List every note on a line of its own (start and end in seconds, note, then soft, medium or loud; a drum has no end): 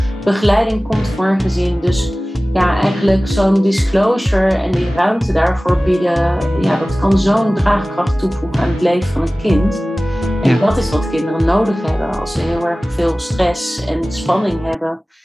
0.00 1.42 A3 loud
0.00 0.45 C#4 medium
0.00 1.42 C#4 medium
0.00 0.45 D#4 medium
0.00 1.42 D#4 medium
0.00 0.45 A4 loud
0.00 1.42 B4 loud
0.22 closed hi-hat soft
0.45 kick loud
0.45 closed hi-hat medium
0.70 0.88 A1 soft
0.70 closed hi-hat medium
0.92 1.11 A1 loud
0.92 1.28 C#4 medium
0.92 1.29 D#4 medium
0.92 1.29 A4 loud
0.92 snare loud
0.92 closed hi-hat medium
1.18 closed hi-hat soft
1.39 1.77 B1 loud
1.39 2.35 C#4 medium
1.39 2.35 E4 medium
1.39 2.35 G#4 loud
1.39 closed hi-hat medium
1.65 closed hi-hat medium
1.87 2.07 B1 loud
1.87 2.54 G#3 medium
1.87 2.54 C#4 medium
1.87 2.54 E4 medium
1.87 2.54 B4 loud
1.87 kick loud
1.87 closed hi-hat soft
2.13 closed hi-hat soft
2.35 2.54 B1 medium
2.35 closed hi-hat medium
2.60 2.77 B1 medium
2.60 3.25 G#3 medium
2.60 2.95 C#4 medium
2.60 3.25 C#4 medium
2.60 2.95 E4 medium
2.60 3.25 E4 medium
2.60 2.96 G#4 loud
2.60 3.25 B4 medium
2.60 closed hi-hat soft
2.83 snare loud
2.83 closed hi-hat soft
3.08 3.25 B1 medium
3.08 closed hi-hat soft
3.29 5.62 G#3 medium
3.29 5.63 C#4 medium
3.29 5.63 E4 medium
3.29 5.64 B4 medium
3.29 muted clean electric guitar stroke soft
3.29 kick medium
3.29 closed hi-hat medium
3.56 closed hi-hat soft
3.77 4.25 C#4 medium
3.77 4.25 E4 medium
3.77 4.26 G#4 loud
3.77 kick loud
3.77 closed hi-hat soft
4.03 closed hi-hat soft
4.25 4.49 C#5 medium
4.25 kick loud
4.25 closed hi-hat medium
4.51 4.69 B1 soft
4.51 4.72 E5 medium
4.51 closed hi-hat soft
4.73 4.92 B1 loud
4.73 5.09 C#4 medium
4.73 5.10 E4 medium
4.73 5.10 G#4 medium
4.73 4.97 E5 medium
4.73 snare loud
4.73 closed hi-hat soft
4.98 5.19 G#5 medium
4.98 closed hi-hat soft
5.21 5.58 B1 medium
5.21 5.65 G#5 medium
5.21 kick medium
5.21 closed hi-hat medium
5.46 muted clean electric guitar stroke soft
5.46 closed hi-hat soft
5.68 5.88 C#2 loud
5.68 8.98 C#3 medium
5.68 6.35 E3 medium
5.68 12.79 E3 medium
5.68 8.98 B3 medium
5.68 6.35 C#4 medium
5.68 6.05 D#4 loud
5.68 6.05 E4 medium
5.68 6.05 B4 loud
5.68 6.35 B4 loud
5.68 6.18 C#5 loud
5.68 8.99 D#5 medium
5.68 6.35 D#5 medium
5.68 kick loud
5.68 closed hi-hat soft
5.68 cabasa soft
5.94 closed hi-hat soft
5.94 cabasa soft
6.16 6.35 C#2 medium
6.16 6.64 B4 loud
6.16 closed hi-hat medium
6.40 6.59 C#2 medium
6.40 7.05 E3 loud
6.40 7.06 C#4 medium
6.40 6.76 D#4 medium
6.40 6.76 E4 medium
6.40 6.77 B4 loud
6.40 7.06 B4 loud
6.40 7.06 D#5 medium
6.40 closed hi-hat soft
6.40 cabasa soft
6.64 7.08 G#4 medium
6.64 snare loud
6.64 closed hi-hat medium
6.64 cabasa soft
6.89 7.06 B1 medium
6.89 closed hi-hat soft
6.89 cabasa soft
7.10 8.98 E3 medium
7.10 8.99 C#4 medium
7.10 8.98 G#4 medium
7.10 9.00 B4 loud
7.10 8.99 D#5 medium
7.10 muted clean electric guitar stroke soft
7.10 kick medium
7.10 closed hi-hat medium
7.37 closed hi-hat soft
7.37 cabasa soft
7.59 8.06 D#4 medium
7.59 8.07 E4 medium
7.59 8.07 B4 loud
7.59 kick loud
7.59 closed hi-hat soft
7.59 cabasa soft
7.85 closed hi-hat soft
7.85 cabasa soft
8.07 kick loud
8.07 closed hi-hat medium
8.32 8.50 B1 soft
8.32 closed hi-hat soft
8.32 cabasa medium
8.54 8.74 B1 loud
8.54 8.90 D#4 medium
8.54 8.91 E4 medium
8.54 8.91 B4 loud
8.54 snare loud
8.54 closed hi-hat soft
8.54 cabasa soft
8.80 closed hi-hat soft
8.80 cabasa soft
9.01 9.39 F#1 loud
9.01 12.79 F#3 medium
9.01 12.79 A3 medium
9.01 9.97 E4 medium
9.01 9.97 G#4 medium
9.01 9.97 A4 medium
9.01 12.79 B4 medium
9.01 9.97 B4 medium
9.01 12.79 G#5 medium
9.01 closed hi-hat medium
9.27 closed hi-hat soft
9.27 cabasa soft
9.49 9.69 F#1 loud
9.49 10.16 A3 medium
9.49 10.16 E4 medium
9.49 10.17 B4 loud
9.49 10.00 C#5 loud
9.49 10.16 G#5 medium
9.49 kick loud
9.49 closed hi-hat soft
9.49 cabasa soft
9.75 closed hi-hat soft
9.75 cabasa soft
9.97 10.16 F#1 medium
9.97 10.45 B4 loud
9.97 closed hi-hat medium
10.21 10.39 F#1 medium
10.21 10.86 A3 medium
10.21 10.87 E4 medium
10.21 10.57 E4 medium
10.21 10.57 G#4 medium
10.21 10.57 A4 medium
10.21 10.87 B4 medium
10.21 10.57 B4 medium
10.21 10.87 G#5 medium
10.21 closed hi-hat soft
10.21 cabasa medium
10.45 10.95 A4 loud
10.45 snare loud
10.45 closed hi-hat soft
10.45 cabasa soft
10.70 10.87 E1 medium
10.70 closed hi-hat soft
10.70 cabasa soft
10.91 12.79 A3 medium
10.91 12.80 E4 medium
10.91 12.85 G#4 loud
10.91 12.81 B4 loud
10.91 12.80 G#5 medium
10.91 11.37 G#5 medium
10.91 muted clean electric guitar stroke soft
10.91 kick medium
10.91 closed hi-hat medium
11.18 closed hi-hat soft
11.18 cabasa soft
11.39 11.87 E4 medium
11.39 11.87 G#4 medium
11.39 11.88 A4 medium
11.39 11.88 C#5 medium
11.39 11.84 E5 medium
11.39 kick loud
11.39 closed hi-hat soft
11.39 cabasa soft
11.66 closed hi-hat soft
11.66 cabasa soft
11.87 12.32 F#5 medium
11.87 kick medium
11.87 closed hi-hat medium
12.13 12.31 E1 soft
12.13 closed hi-hat soft
12.13 cabasa medium
12.34 12.54 E1 loud
12.34 12.71 E4 medium
12.34 12.71 G#4 medium
12.34 12.72 A4 medium
12.34 12.72 B4 medium
12.34 13.26 D#5 medium
12.34 snare loud
12.34 closed hi-hat soft
12.34 cabasa soft
12.61 closed hi-hat soft
12.61 cabasa soft
12.82 13.20 B1 loud
12.82 14.75 A3 medium
12.82 14.75 B3 medium
12.82 13.78 C#4 medium
12.82 14.75 D#4 medium
12.82 13.78 D#4 medium
12.82 13.78 A4 loud
12.82 14.00 B4 loud
12.82 kick medium
12.82 closed hi-hat medium
13.08 closed hi-hat soft
13.08 cabasa medium
13.30 13.50 B1 loud
13.30 13.97 A3 medium
13.30 13.97 C#4 medium
13.30 13.97 D#4 medium
13.30 13.97 B4 loud
13.30 kick loud
13.30 closed hi-hat medium
13.30 cabasa soft
13.56 closed hi-hat soft
13.56 cabasa soft
13.78 13.97 B1 medium
13.78 closed hi-hat medium
14.03 14.20 B1 medium
14.03 14.68 A3 medium
14.03 14.38 C#4 medium
14.03 14.68 C#4 medium
14.03 14.38 D#4 medium
14.03 14.68 D#4 medium
14.03 14.38 A4 loud
14.03 14.68 B4 loud
14.03 closed hi-hat soft
14.03 cabasa medium
14.25 14.75 A4 loud
14.25 snare loud
14.25 closed hi-hat medium
14.25 cabasa soft
14.50 14.68 A1 medium
14.50 closed hi-hat soft
14.50 cabasa soft